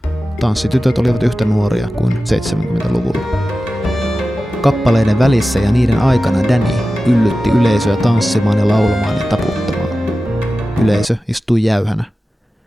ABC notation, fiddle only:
X:1
M:4/4
L:1/8
Q:1/4=173
K:Eb
V:1 name="Fiddle"
z8 | z8 | z2 B2 c2 d2 | c A6 z |
z2 B2 c2 d2 | _d B6 d | c2 f2 e2 d2 | c4 z4 |]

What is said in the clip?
Tanssitytöt olivat yhtä nuoria kuin 70-luvulla. Kappaleiden välissä ja niiden aikana Danny yllytti yleisöä tanssimaan ja laulamaan ja taputtamaan. Yleisö istui jäyhänä.